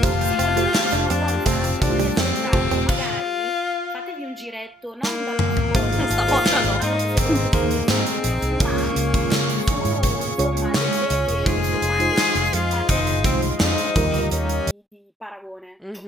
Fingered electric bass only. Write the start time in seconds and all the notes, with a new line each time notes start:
0.03 F1
0.39 F1
0.93 F1
1.10 F2
1.46 F1
1.82 C2
2.17 F2
2.53 F1
2.71 E1
5.75 G#1
6.10 G#1
6.64 G#1
6.82 G#2
7.18 G#1
7.53 D#2
7.89 G#2
8.24 A#1
8.42 C2
8.60 C#2
8.96 C#2
9.32 C#3
9.85 G#2
10.39 C#2
10.75 C#3
11.10 C#2
11.28 E1
11.46 F1
11.82 F1
12.35 F1
12.53 F2
12.89 F1
13.24 C2
13.60 F2
13.96 D#2
14.14 D2
14.32 D#2
14.67 D#2